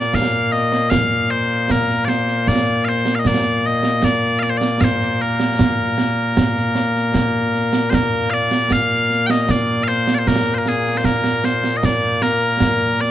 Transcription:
0.00 13.10 A#2 medium
0.00 13.10 A#3 medium
0.00 0.15 D5 loud
0.13 0.52 F5 loud
0.13 concert bass drum medium
0.13 snare loud
0.52 0.90 D#5 loud
0.52 snare soft
0.72 snare medium
0.90 1.30 F5 loud
0.90 concert bass drum medium
0.90 snare loud
1.30 1.71 C5 loud
1.70 2.05 A#4 medium
1.70 concert bass drum medium
1.70 snare loud
1.89 snare soft
2.05 2.48 C5 medium
2.05 2.08 D5 medium
2.05 snare medium
2.27 snare soft
2.47 2.85 D5 medium
2.47 concert bass drum medium
2.47 snare medium
2.85 3.15 C5 medium
2.85 2.88 F5 medium
2.85 snare soft
3.06 snare medium
3.15 3.19 F5 medium
3.19 3.27 D#5 medium
3.25 3.66 D5 loud
3.25 concert bass drum medium
3.25 snare medium
3.63 4.04 D#5 medium
3.63 snare soft
3.83 snare medium
4.03 4.39 D5 loud
4.03 concert bass drum soft
4.03 snare loud
4.39 4.50 D5 medium
4.39 4.43 F5 medium
4.39 snare soft
4.50 4.57 C5 medium
4.57 4.81 D5 medium
4.57 snare medium
4.81 5.22 C5 medium
4.81 4.84 F5 medium
4.81 concert bass drum medium
4.81 snare loud
5.01 snare soft
5.22 7.90 A#4 medium
5.40 snare medium
5.59 concert bass drum medium
5.59 snare loud
5.98 snare medium
6.37 concert bass drum medium
6.37 snare loud
6.56 snare soft
6.75 snare medium
6.95 snare soft
7.14 concert bass drum medium
7.14 snare medium
7.54 snare soft
7.73 snare medium
7.90 7.95 C5 medium
7.90 concert bass drum medium
7.90 snare loud
7.95 8.30 A#4 medium
8.30 8.72 D5 loud
8.30 8.34 F5 loud
8.30 snare soft
8.51 snare medium
8.71 9.27 F5 loud
8.71 concert bass drum medium
8.71 snare loud
9.10 snare soft
9.27 9.41 D#5 loud
9.27 9.30 G5 loud
9.27 snare medium
9.41 9.51 D#5 medium
9.49 9.83 D5 loud
9.49 concert bass drum medium
9.49 snare medium
9.83 9.88 F5 loud
9.88 10.14 C5 loud
9.88 snare soft
10.08 snare medium
10.14 10.19 D5 medium
10.19 10.28 C5 medium
10.27 10.55 A#4 loud
10.27 concert bass drum medium
10.27 snare loud
10.47 snare soft
10.55 10.68 A#4 medium
10.55 10.58 C5 medium
10.66 10.97 G#4 medium
10.66 snare medium
10.86 snare soft
10.97 11.05 C5 medium
11.04 11.45 A#4 medium
11.04 concert bass drum medium
11.04 snare loud
11.24 snare medium
11.44 11.77 C5 medium
11.44 snare medium
11.64 snare medium
11.77 11.85 D#5 medium
11.83 12.22 D5 loud
11.83 concert bass drum medium
11.83 snare medium
12.22 13.01 A#4 loud
12.22 snare medium
12.60 concert bass drum medium
12.60 snare loud
13.00 13.10 D5 loud
13.00 snare soft

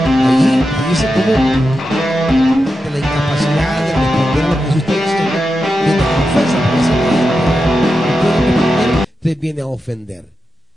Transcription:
0.05 0.61 C3 medium
0.05 0.61 C4 loud
0.05 kick loud
0.05 ride medium
0.23 ride medium
0.41 snare loud
0.41 ride medium
0.60 0.97 D3 medium
0.60 0.99 D4 loud
0.60 kick loud
0.60 ride medium
0.79 ride medium
0.97 1.35 A2 medium
0.97 1.36 A3 medium
0.97 kick loud
0.97 ride medium
1.15 snare loud
1.15 ride medium
1.35 1.53 C3 medium
1.35 1.55 C4 medium
1.35 kick loud
1.35 ride medium
1.53 1.69 C3 medium
1.53 kick medium
1.53 ride medium
1.73 ride medium
1.90 2.28 E3 medium
1.90 2.29 E4 medium
1.90 snare loud
1.90 ride medium
2.10 ride medium
2.29 2.48 C3 medium
2.29 2.48 C4 loud
2.29 kick loud
2.29 ride medium
2.49 ride medium
2.66 snare loud
2.66 ride medium
2.85 ride medium
3.03 3.57 D3 medium
3.03 3.59 D4 loud
3.03 kick loud
3.03 ride medium
3.22 ride medium
3.40 snare loud
3.40 ride medium
3.58 3.95 E3 medium
3.58 3.96 E4 medium
3.58 kick loud
3.58 ride medium
3.77 ride medium
3.95 4.32 C3 medium
3.95 4.33 C4 loud
3.95 kick loud
3.95 ride medium
4.13 snare loud
4.13 ride medium
4.33 4.51 D3 medium
4.33 4.52 D4 loud
4.33 kick loud
4.33 ride medium
4.51 4.67 D3 medium
4.51 kick medium
4.51 ride medium
4.70 ride medium
4.88 5.25 G3 medium
4.88 5.26 G4 loud
4.88 snare loud
4.88 ride medium
5.07 ride medium
5.26 5.62 E3 loud
5.26 5.63 E4 medium
5.61 5.99 G3 medium
5.61 5.99 G4 loud
5.61 snare medium
5.81 snare medium
5.98 6.17 E2 loud
5.98 6.17 B2 loud
5.98 6.18 E3 loud
5.98 kick loud
5.98 crash loud
6.17 6.35 E2 loud
6.17 6.35 B2 medium
6.17 6.37 E3 medium
6.17 kick medium
6.35 6.54 E2 medium
6.35 6.54 B2 medium
6.35 6.56 E3 medium
6.35 snare loud
6.35 open hi-hat medium
6.46 snare soft
6.54 6.71 E2 medium
6.54 6.73 B2 medium
6.54 6.74 E3 loud
6.73 6.90 E2 loud
6.73 6.92 B2 loud
6.73 6.93 E3 loud
6.73 open hi-hat medium
6.91 7.08 E2 medium
6.91 7.10 B2 medium
6.91 7.10 E3 loud
6.91 kick medium
7.09 7.27 E2 medium
7.09 7.28 B2 medium
7.09 7.29 E3 medium
7.09 snare loud
7.09 open hi-hat medium
7.28 7.45 E2 medium
7.28 7.46 B2 medium
7.28 7.47 E3 loud
7.46 7.65 E2 loud
7.46 7.65 B2 medium
7.46 7.66 E3 loud
7.46 kick loud
7.46 open hi-hat medium
7.65 7.83 E2 medium
7.65 7.84 B2 medium
7.65 7.85 E3 loud
7.65 kick medium
7.83 8.00 E2 medium
7.83 8.01 B2 medium
7.83 8.03 E3 loud
7.83 snare loud
7.83 open hi-hat medium
7.92 snare soft
8.02 8.20 E2 medium
8.02 8.21 B2 medium
8.02 8.21 E3 loud
8.19 8.38 E2 loud
8.19 8.39 B2 loud
8.19 8.39 E3 loud
8.19 open hi-hat medium
8.38 8.56 E2 medium
8.38 8.57 B2 medium
8.38 8.58 E3 loud
8.38 kick medium
8.56 8.75 E2 medium
8.56 8.76 B2 medium
8.56 8.77 E3 loud
8.56 snare loud
8.56 open hi-hat medium
8.76 8.93 E2 medium
8.76 8.94 B2 medium
8.76 8.94 E3 loud
8.93 9.04 G2 loud
8.93 9.04 D3 loud
8.93 9.04 G3 loud
8.93 kick loud
8.93 crash loud

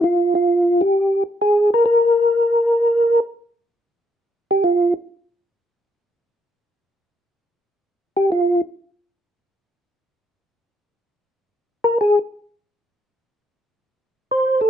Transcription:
0.01 0.04 E4 medium
0.01 0.34 F4 medium
0.35 0.82 F4 medium
0.81 1.23 G4 medium
1.42 1.70 G#4 medium
1.74 1.84 A#4 medium
1.86 3.20 A#4 medium
4.51 4.64 G4 medium
4.64 4.94 F4 medium
8.17 8.30 G4 loud
8.32 8.61 F4 medium
11.84 11.98 A#4 loud
12.01 12.19 G#4 medium
14.31 14.61 C5 medium
14.61 14.70 A4 loud

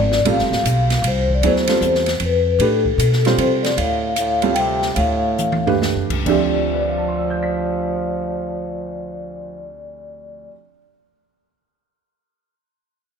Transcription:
0.00 0.24 G#1 medium
0.00 0.17 F3 medium
0.00 0.17 B3 soft
0.00 0.18 E4 soft
0.00 0.17 G4 medium
0.00 0.27 D5 medium
0.12 snare soft
0.25 0.38 A1 medium
0.25 1.34 G3 medium
0.25 1.34 C4 medium
0.25 1.34 F4 medium
0.25 1.34 A4 medium
0.25 1.07 F5 medium
0.25 ride medium
0.38 0.50 F1 medium
0.38 snare soft
0.51 0.63 D1 medium
0.51 snare soft
0.63 1.02 B1 medium
0.63 hi-hat pedal medium
0.63 ride medium
0.90 snare soft
0.90 ride soft
1.02 1.40 C2 medium
1.02 ride medium
1.08 1.29 C5 medium
1.29 kick medium
1.35 1.44 D5 medium
1.42 1.80 D2 medium
1.42 1.65 F#3 medium
1.42 1.66 B3 medium
1.42 1.66 E4 medium
1.42 1.66 G#4 medium
1.42 ride medium
1.46 1.70 C5 medium
1.56 snare soft
1.67 2.02 G3 medium
1.67 2.02 C4 medium
1.67 2.02 F4 medium
1.67 2.02 A4 medium
1.67 snare soft
1.67 ride medium
1.72 2.06 C5 medium
1.81 2.19 E2 medium
1.81 hi-hat pedal medium
1.95 snare soft
2.06 snare soft
2.06 ride soft
2.20 2.58 F2 medium
2.20 ride medium
2.25 2.63 B4 medium
2.59 2.97 A2 medium
2.59 2.83 A3 medium
2.59 2.82 D4 medium
2.59 2.83 G4 medium
2.59 3.60 A4 medium
2.59 2.83 B4 medium
2.59 ride medium
2.85 kick medium
2.98 3.36 B2 medium
2.98 hi-hat pedal medium
2.98 ride medium
3.12 snare soft
3.25 3.75 G3 medium
3.25 3.75 C4 medium
3.25 3.75 F4 medium
3.25 3.75 C5 medium
3.25 snare soft
3.25 ride soft
3.38 3.51 F2 medium
3.38 3.75 C3 medium
3.38 3.51 C5 medium
3.38 ride medium
3.63 3.70 F2 medium
3.63 3.69 D5 medium
3.63 snare soft
3.63 ride soft
3.77 4.92 D2 medium
3.77 4.13 A2 medium
3.77 4.13 F5 medium
3.77 ride medium
4.16 4.53 A2 medium
4.16 4.52 F5 medium
4.16 hi-hat pedal medium
4.16 ride medium
4.42 4.93 G3 medium
4.42 4.93 C4 medium
4.42 4.93 F4 medium
4.42 4.94 A4 medium
4.42 ride soft
4.54 4.93 C3 medium
4.54 4.92 G5 medium
4.54 ride medium
4.82 snare soft
4.95 5.91 D2 medium
4.95 5.76 A2 medium
4.95 5.76 F5 medium
4.95 ride medium
5.38 hi-hat pedal medium
5.38 high tom soft
5.52 high tom medium
5.66 6.23 A3 medium
5.66 6.23 D4 medium
5.66 6.23 G4 medium
5.66 6.23 B4 medium
5.66 floor tom medium
5.82 snare medium
5.96 6.09 F2 medium
6.10 6.24 C#2 medium
6.10 kick medium
6.10 crash medium
6.25 10.51 D2 medium
6.25 10.47 D2 medium
6.25 10.51 D3 medium
6.25 9.76 F3 medium
6.25 10.52 F3 medium
6.25 10.52 C4 medium
6.25 10.47 D5 medium
6.25 10.52 E5 medium
6.25 kick medium
6.25 crash medium
6.29 10.53 G4 medium
6.73 10.47 B4 soft
6.81 10.51 D5 soft
6.89 10.55 F5 soft
6.98 10.60 A5 soft
7.08 10.65 C6 soft
7.18 10.70 E6 soft
7.30 10.76 G6 soft
7.43 10.82 B6 soft

